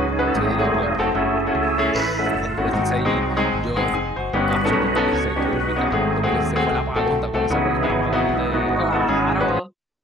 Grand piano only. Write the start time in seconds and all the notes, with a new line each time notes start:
Already playing: G#2
0.18 C#4 D#4 F#4 B4
0.35 G#2
0.58 A3 C4 F#4 G#4
0.99 A3 C4 F#4 A4
1.14 A3 C#4 E4 F#4
1.46 A3 C#4 E4 F#4
1.78 A3 C#4 E4 G#4
2.18 A3 C#4 E4 F#4
2.57 A3 C#4 E4 F#4
2.73 G#2 G#3 C4 D#4 F#4
3.05 G#3 C4 D#4 G#4
3.36 G#3 C4 D#4 G#4
3.76 G#3 C4 D#4 G#4 F#5
3.94 D#4 G#4 G#5
4.16 F#4 C5
4.33 G2 B3 C#4 D#4 G4
4.65 B3 C#4 D#4 A4
4.96 B3 C#4 D#4 A4
5.36 B3 C#4 D#4 G4
5.76 B3 C#4 D#4 F#4
5.93 G#2 A3 C4 F#4 G#4
6.23 A3 C4 F#4 G#4
6.56 A3 C4 F#4 G#4
6.95 A3 C4 F#4 A4
7.34 A3 C4 F#4 A4
7.50 C#3 B3 D#4 E4 F#4
7.82 B3 D#4 E4 G#4
8.13 B3 D#4 E4 F#4
8.53 B3 D#4 E4 F#4
8.92 B3 D#4 E4 F#4
9.08 G#2 C#4 D#4 F#4 G#4
9.40 C#4 D#4 F#4 B4